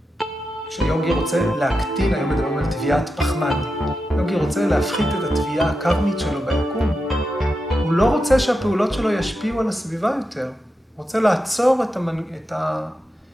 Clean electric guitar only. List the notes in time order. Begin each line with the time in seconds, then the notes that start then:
0.20 A4
0.80 B4
1.10 C5
1.70 A4
2.00 G4
3.20 F4
3.50 A4
4.93 B4
5.00 A4
5.60 C5
5.90 D5
6.50 D5
7.10 C5
7.40 A4
7.70 B4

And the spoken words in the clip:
כשיוגי רוצה להקטין, היום מדברים על תביעת פחמן. יוגי רוצה להפחית את התביעה הקרמית שלו ביקום. הוא לא רוצה שהפעולות שלו ישפיעו על הסביבה יותר. הוא רוצה לעצור את, המנ... את, ה...